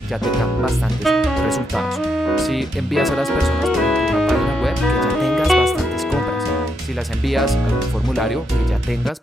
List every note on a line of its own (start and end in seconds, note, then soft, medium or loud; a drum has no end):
0.00 0.34 G#1 medium
0.00 ride medium
0.22 0.55 G#3 medium
0.22 0.55 C#4 medium
0.22 0.55 F#4 medium
0.22 0.55 B4 medium
0.22 snare medium
0.33 0.68 A#1 medium
0.33 snare soft
0.33 ride medium
0.56 0.68 F#3 medium
0.56 0.68 B3 medium
0.56 0.69 E4 medium
0.56 0.69 A#4 medium
0.56 kick medium
0.68 1.01 B1 medium
0.68 hi-hat pedal medium
0.68 ride medium
0.89 snare soft
0.89 ride soft
1.01 1.23 C#2 medium
1.01 1.28 D#4 loud
1.01 ride medium
1.24 1.60 C#4 medium
1.24 muted upright bass stroke soft
1.24 kick medium
1.24 ride medium
1.36 1.69 D#2 medium
1.36 1.56 G#3 medium
1.36 1.56 C#4 medium
1.36 1.57 F#4 medium
1.36 1.57 B4 medium
1.36 hi-hat pedal medium
1.69 2.04 F#2 medium
1.69 hi-hat pedal medium
1.69 ride medium
1.74 1.98 B3 medium
1.91 ride soft
1.96 2.63 D#4 medium
2.03 2.38 E2 medium
2.03 ride medium
2.25 2.37 G#3 medium
2.25 2.38 C#4 medium
2.25 2.38 F#4 medium
2.25 2.38 B4 medium
2.38 2.72 D#2 medium
2.38 hi-hat pedal medium
2.38 ride medium
2.60 snare soft
2.72 3.06 F#2 medium
2.72 ride medium
2.94 3.05 G#3 medium
2.94 3.06 C#4 medium
2.94 3.10 E4 medium
2.94 3.06 F#4 medium
2.94 3.08 G#4 medium
2.94 3.06 B4 medium
3.06 3.40 E2 medium
3.06 3.66 C#4 medium
3.06 3.64 E4 medium
3.06 ride medium
3.28 3.72 F#3 medium
3.28 3.72 B3 medium
3.28 3.73 E4 medium
3.28 3.73 A#4 medium
3.28 ride soft
3.40 3.74 D#2 medium
3.40 hi-hat pedal soft
3.40 ride medium
3.62 3.79 F#4 medium
3.62 3.76 A#4 medium
3.62 ride soft
3.74 4.08 C#2 medium
3.74 3.94 G#3 medium
3.74 3.94 C#4 medium
3.74 4.14 E4 medium
3.74 3.94 F#4 medium
3.74 4.10 G#4 medium
3.74 3.95 B4 medium
3.74 hi-hat pedal medium
3.74 ride medium
3.95 ride soft
4.08 4.41 G#1 medium
4.08 4.34 G#4 medium
4.08 ride medium
4.13 4.37 D#4 loud
4.29 4.41 F#3 medium
4.29 4.41 B3 medium
4.29 4.42 E4 medium
4.29 4.78 E4 medium
4.29 4.42 A#4 medium
4.29 kick medium
4.29 ride medium
4.35 4.79 C#4 medium
4.42 4.75 A#1 medium
4.64 kick medium
4.76 4.96 B1 medium
4.76 hi-hat pedal medium
4.76 ride medium
4.80 5.17 B3 medium
4.80 5.14 D#4 medium
4.97 5.09 G#3 medium
4.97 5.09 C#4 medium
4.97 5.09 F#4 medium
4.97 5.10 B4 medium
5.10 5.44 C#2 medium
5.10 5.45 G#4 medium
5.10 ride medium
5.15 5.47 D#4 loud
5.44 5.78 D#2 medium
5.44 5.75 B4 medium
5.44 hi-hat pedal medium
5.44 ride medium
5.49 5.76 F#4 loud
5.73 5.83 D#4 medium
5.73 5.81 F#4 medium
5.78 6.11 E2 medium
5.78 6.29 F#3 medium
5.78 6.30 B3 medium
5.78 6.30 E4 medium
5.78 6.16 E4 medium
5.78 6.14 G#4 medium
5.78 6.30 A#4 medium
5.78 hi-hat pedal medium
5.78 ride medium
5.99 ride soft
6.12 6.44 G#2 medium
6.12 6.69 B3 medium
6.12 6.68 D#4 medium
6.12 ride medium
6.45 6.78 E2 medium
6.45 6.66 A#3 medium
6.45 6.66 D#4 medium
6.45 6.66 G#4 medium
6.45 6.67 C#5 medium
6.45 hi-hat pedal medium
6.45 ride medium
6.67 ride soft
6.79 7.12 D#2 medium
6.79 hi-hat pedal medium
6.79 ride medium
7.01 ride soft
7.13 7.46 C#2 medium
7.13 ride medium
7.25 snare soft
7.35 7.67 A#3 medium
7.35 7.67 D#4 medium
7.35 7.68 G#4 medium
7.35 7.68 C#5 medium
7.35 snare soft
7.47 7.81 A#1 medium
7.47 hi-hat pedal soft
7.47 ride medium
7.69 7.81 G#3 medium
7.69 7.81 C#4 medium
7.69 7.81 F#4 medium
7.69 7.81 B4 medium
7.69 kick medium
7.69 ride soft
7.81 8.15 B1 medium
7.81 hi-hat pedal soft
7.81 ride medium
8.03 snare soft
8.15 8.49 C#2 medium
8.15 8.35 A#3 medium
8.15 8.35 D#4 medium
8.15 8.36 G#4 medium
8.15 8.36 C#5 medium
8.15 ride medium
8.49 8.83 A#1 medium
8.49 8.69 F#3 medium
8.49 8.69 B3 medium
8.49 8.70 E4 medium
8.49 8.70 A#4 medium
8.49 hi-hat pedal soft
8.49 ride medium
8.83 9.10 B1 medium
8.83 ride medium
9.05 snare medium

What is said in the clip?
ya tenga bastantes resultados. Si envías a las personas, por ejemplo, una página web, que ya tengas bastantes compras. Si las envías algún formulario, que ya tengas